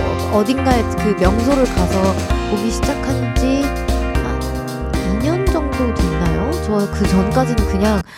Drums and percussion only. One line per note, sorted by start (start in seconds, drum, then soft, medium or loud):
0.19 closed hi-hat medium
0.19 tambourine soft
0.33 closed hi-hat soft
0.45 closed hi-hat medium
0.45 tambourine soft
0.71 kick loud
0.71 snare loud
0.71 closed hi-hat medium
0.71 tambourine medium
0.98 closed hi-hat medium
0.98 floor tom medium
0.98 tambourine medium
1.25 kick loud
1.25 snare medium
1.25 tambourine soft
1.38 snare soft
1.50 snare medium
1.50 tambourine medium
1.64 snare medium
1.77 kick loud
1.77 snare medium
1.77 tambourine medium
1.91 snare medium
2.04 snare loud
2.17 snare medium
2.30 kick loud
2.30 crash medium
2.57 closed hi-hat medium
2.57 tambourine soft
2.83 kick loud
2.83 snare loud
2.83 closed hi-hat medium
2.83 tambourine medium
3.10 closed hi-hat medium
3.10 floor tom medium
3.10 tambourine medium
3.36 kick loud
3.36 closed hi-hat medium
3.36 tambourine soft
3.61 closed hi-hat medium
3.61 tambourine medium
3.76 closed hi-hat soft
3.88 kick loud
3.88 snare medium
3.88 closed hi-hat medium
3.88 tambourine medium
4.15 kick loud
4.15 closed hi-hat medium
4.15 tambourine soft
4.41 closed hi-hat medium
4.55 closed hi-hat soft
4.68 closed hi-hat medium
4.68 tambourine soft
4.93 kick loud
4.93 snare loud
4.93 closed hi-hat medium
4.93 tambourine medium
5.20 closed hi-hat medium
5.20 floor tom medium
5.20 tambourine soft
5.47 kick medium
5.47 closed hi-hat medium
5.47 tambourine soft
5.72 closed hi-hat medium
5.72 floor tom medium
5.72 tambourine soft
5.99 kick loud
5.99 snare medium
5.99 closed hi-hat medium
5.99 tambourine medium
6.25 kick loud
6.25 closed hi-hat medium
6.25 tambourine soft
6.52 closed hi-hat medium
6.52 tambourine soft
6.79 closed hi-hat medium
6.79 tambourine soft
7.04 kick loud
7.04 snare loud
7.04 closed hi-hat medium
7.04 tambourine medium
7.31 closed hi-hat medium
7.31 floor tom medium
7.31 tambourine medium
7.58 kick loud
7.58 closed hi-hat medium
7.58 tambourine soft
7.84 closed hi-hat medium
7.84 tambourine soft
7.98 closed hi-hat soft